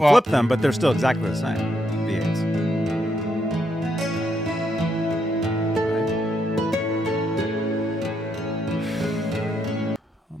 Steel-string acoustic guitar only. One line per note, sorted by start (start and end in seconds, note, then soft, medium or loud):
0.26 1.54 A2 medium
0.59 2.54 G#3 soft
0.91 2.21 E3 soft
1.23 3.82 C#4 soft
1.56 2.85 A2 medium
1.89 4.45 E4 medium
2.21 3.50 E3 medium
2.54 3.17 G#3 soft
2.86 4.12 A2 medium
3.18 5.10 G#3 soft
3.51 4.78 E3 medium
3.82 3.98 B3 soft
3.98 5.50 C#4 soft
4.14 5.41 A2 medium
4.46 7.96 E4 medium
4.78 6.07 E3 medium
5.10 6.75 G#3 medium
5.42 6.71 A2 medium
5.75 7.03 C#4 medium
6.07 7.37 E3 medium
6.72 8.00 A2 medium
7.05 8.33 C#4 medium
7.37 8.67 E3 medium
8.02 9.30 A2 medium
8.34 9.63 C#4 medium
8.67 9.96 E3 medium
9.00 9.96 G#3 medium
9.31 9.96 A2 medium
9.64 9.96 C#4 medium